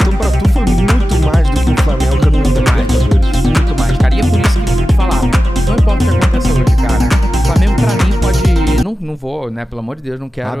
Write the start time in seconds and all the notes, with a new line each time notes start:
Already playing: C3 D#3 G3 D#4 G4
0.00 G3 G4, kick, clap, closed hi-hat
0.11 G3 G4, closed hi-hat
0.22 C2 C4 D#5, open hi-hat
0.34 C3 G4, closed hi-hat
0.45 G3 F5, kick, closed hi-hat
0.56 C4 G4, closed hi-hat
0.67 G1 D3 G4, open hi-hat, high conga
0.78 A#2 G4, closed hi-hat
0.89 G3, kick, clap, closed hi-hat
1.00 G3 G4, closed hi-hat
1.11 C2 A#2 G4, open hi-hat
1.22 C3 G4, closed hi-hat
1.34 C3 F4 G5, kick, closed hi-hat
1.45 C4 C5, closed hi-hat
1.56 C2 C4 C5, open hi-hat
1.67 A#2 G5, closed hi-hat, high conga
1.78 G3 C5, kick, clap, closed hi-hat
1.89 G3 C5, closed hi-hat
2.00 C2 C4 G5, open hi-hat
2.11 C3 C5, closed hi-hat
2.22 G3 G5, kick, closed hi-hat
2.34 C4 C5, closed hi-hat
2.45 G1 D3 C5, open hi-hat, high conga
2.56 A#2 C5, closed hi-hat
2.67 G3, kick, clap, closed hi-hat
2.78 G3 C5, closed hi-hat, high conga
2.89 C2 A#2 C5, open hi-hat, high conga
3.00 C3 C5, closed hi-hat
3.11 C3 F3 G#3 F5, kick, closed hi-hat
3.22 C4 F4, closed hi-hat
3.33 F1 C4 F4, open hi-hat
3.45 A#2 G5, closed hi-hat, high conga
3.56 G3 F4, kick, clap, closed hi-hat
3.67 G3 F4, closed hi-hat
3.78 F1 C4 F5, open hi-hat
3.89 C3 F4, closed hi-hat
4.00 G3 G5, kick, closed hi-hat
4.11 C4 F4, closed hi-hat
4.22 F2 D3 F4, open hi-hat, high conga
4.33 A#2 F4, closed hi-hat
4.45 G3, kick, clap, closed hi-hat
4.56 G3 F4, closed hi-hat
4.67 F1 A#2 F4, open hi-hat
4.78 C3 F4, closed hi-hat
4.89 C3 G#5, kick, closed hi-hat
5.00 C4 C5, closed hi-hat
5.11 F1 C4 C5, open hi-hat
5.22 A#2 A#5, closed hi-hat, high conga
5.34 G3 C5, kick, clap, closed hi-hat
5.45 G3 C5, closed hi-hat
5.56 F1 C4 G5, open hi-hat
5.67 C3 C5, closed hi-hat
5.78 G3 D#5, kick, closed hi-hat
5.89 C4 C5, closed hi-hat
6.00 F2 D3 C5, open hi-hat, high conga
6.11 A#2 C5, closed hi-hat
6.22 G3, kick, clap, closed hi-hat
6.34 G3 C5, closed hi-hat, high conga
6.45 F1 A#2 C5, open hi-hat, high conga
6.56 C3 C5, closed hi-hat
6.67 C3 A#3 D4 G5, kick, closed hi-hat, tambourine
6.78 C4 A#4, closed hi-hat, tambourine
6.89 A#1 C4 A#4, open hi-hat
7.00 A#2 G#5, closed hi-hat, tambourine, high conga
7.11 G3 A#4, kick, clap, closed hi-hat, tambourine
7.22 G3 A#4, closed hi-hat, tambourine
7.34 A#1 C4 G5, open hi-hat
7.45 C3 A#4, closed hi-hat, tambourine
7.56 G3 G#5, kick, closed hi-hat, tambourine
7.67 C4 A#4, closed hi-hat, tambourine
7.78 A#2 D3 A#4, open hi-hat, high conga
7.89 A#2 A#4, closed hi-hat, tambourine
8.00 G3, kick, clap, closed hi-hat, tambourine
8.11 G3 A#4, closed hi-hat, tambourine
8.22 A#1 A#2 A#4, open hi-hat
8.34 C3 A#4, closed hi-hat, tambourine
8.45 C3 F5, kick, closed hi-hat, tambourine
8.56 C4 A#4, closed hi-hat, tambourine
8.67 A#1 C4 A#4, open hi-hat
8.78 A#2 G5, closed hi-hat, tambourine, high conga